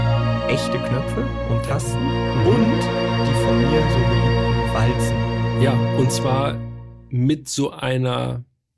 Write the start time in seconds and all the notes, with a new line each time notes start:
Already playing: A#1 A#2 C#4 C#5 F5 A#5
0.11 D#5
0.97 C#5
1.83 A#1 A#2 F3 F4 A#4 C#5 A#5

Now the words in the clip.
echte Knöpfe und Tasten Mhm. und die von mir so geliebten Walzen. Ja, und zwar mit so einer,